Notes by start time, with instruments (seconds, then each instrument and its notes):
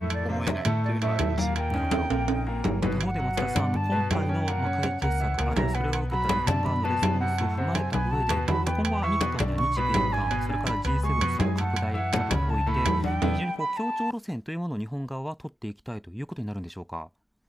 Already playing: fingered electric bass F2, grand piano A2 A3 A4
0.10 flute D5, high conga, high timbale
0.29 grand piano C3 C4 D4, flute F5, high conga
0.47 flute E5, high conga, high timbale, low timbale
0.65 grand piano A2 A3 A4, fingered electric bass A2, low conga, high timbale
0.84 flute D5, high conga
1.02 grand piano A2 A3 A4, flute E5, high conga, high timbale
1.19 fingered electric bass D#2, high conga, high timbale, low timbale
1.37 grand piano A#2 A#3 A#4, flute F5, high conga
1.55 grand piano A#2 A#3 A#4, flute G5, high conga, high timbale
1.74 grand piano C#3 C#4 D#4, high conga
1.91 high conga, high timbale
2.10 fingered electric bass A#1, grand piano A#2 A#3 A#4, high conga, high timbale
2.28 grand piano C#3 C#4 D#4, high conga, high timbale
2.47 grand piano A#2 A#3 A#4, high conga
2.64 fingered electric bass G1, high conga, low timbale
2.82 grand piano B2 B3 B4, high conga, low timbale
3.01 flute F#5, high conga, high timbale
3.18 grand piano F#3 F#4 F#5, high conga
3.37 grand piano B2 B3 B4, high conga, high timbale, low timbale
3.55 fingered electric bass G2, grand piano D3 D4 D5, high conga, low conga, high timbale
3.74 flute A5, high conga, low conga
3.92 grand piano B2 B3 B4, high conga
4.10 fingered electric bass F#2, flute G5, high conga, high timbale, low timbale
4.29 grand piano C#3 C#4 C#5
4.47 grand piano A#2 A#3 A#4, flute F#5, high conga, high timbale
4.65 grand piano C#3 C#4 C#5, high conga
4.83 high conga, high timbale, low timbale
5.01 fingered electric bass C#2, grand piano A#3 A#4 A#5, flute F#5, high timbale
5.20 grand piano E3 E4 E5, high conga
5.38 fingered electric bass C#2, grand piano A#2 A#3 A#4, high conga, high timbale
5.56 fingered electric bass B1, grand piano E3 E4 E5, flute A#5, high conga, high timbale, low timbale
5.74 grand piano B3 B4 B5, flute F#5, high conga, high timbale
5.93 flute F#5, high conga, high timbale
6.11 grand piano F#3 F#4 F#5, flute B5, high conga
6.29 grand piano B2 B3 B4, high conga, high timbale, low timbale
6.47 fingered electric bass F#2, grand piano D3 D4 D5, flute A5, high conga, low conga, high timbale
6.65 flute B5, high conga, low conga
6.84 grand piano B2 B3 B4, flute A5, high conga
7.02 fingered electric bass F#2, high conga, high timbale, low timbale
7.20 grand piano C3 C4 C5, flute F#5
7.38 grand piano A2 A3 A4, high conga, high timbale
7.57 grand piano C3 C4 C5, flute F#5, high conga
7.75 flute G#5, high conga, high timbale, low timbale
7.93 fingered electric bass B1, grand piano B3 B4 B5, flute G#5, high conga, high timbale
8.11 grand piano F#3 F#4 F#5, flute A5
8.29 fingered electric bass D#2, grand piano B2 B3 B4, low conga, high timbale
8.48 fingered electric bass E2, grand piano F#3 F#4 F#5, flute B5, low conga, high timbale, low timbale
8.66 grand piano B3 B4 B5, flute G5, low conga, high timbale
8.85 flute G5, high conga, high timbale
9.03 grand piano E3 E4 E5, flute C#6, high conga
9.21 grand piano B2 B3 B4, high conga, high timbale, low timbale
9.39 fingered electric bass B1, grand piano D3 D4 D5, high conga, low conga, high timbale
9.58 flute C#6, high conga, low conga
9.77 grand piano B2 B3 B4, flute B5, high conga
9.94 fingered electric bass G#1, high conga, high timbale, low timbale
10.12 grand piano D3 D4 D5, flute G#5
10.31 grand piano B2 B3 B4, high conga, high timbale
10.49 grand piano D3 D4 D5, flute G#5, high conga
10.67 flute B5, high conga, high timbale, low timbale
10.85 fingered electric bass C#2, grand piano B3 B4 B5, flute B5, high timbale
11.03 grand piano G#3 G#4 G#5, flute C#6, high conga
11.21 fingered electric bass F2, grand piano B2 B3 B4, high conga, high timbale
11.38 fingered electric bass F#2, grand piano G#3 G#4 G#5, flute G#5, high conga, high timbale, low timbale
11.57 grand piano A3 A4 A5, flute F#5, high conga, high timbale
11.76 high conga, high timbale
11.94 grand piano E3 E4 E5, flute F#5, high conga
12.12 grand piano A2 A3 A4, high conga, high timbale, low timbale
12.30 fingered electric bass C#2, grand piano C#3 C#4 C#5, flute B5, high conga, low conga, high timbale
12.49 flute A5, high conga
12.66 grand piano A2 A3 A4, flute B5, high conga
12.86 fingered electric bass E2, high conga, high timbale, low timbale
13.03 grand piano D3 D4 D5, flute G5, high conga
13.22 fingered electric bass E2, grand piano B3 D4 E4, high conga, high timbale
13.59 flute B5
13.77 flute A5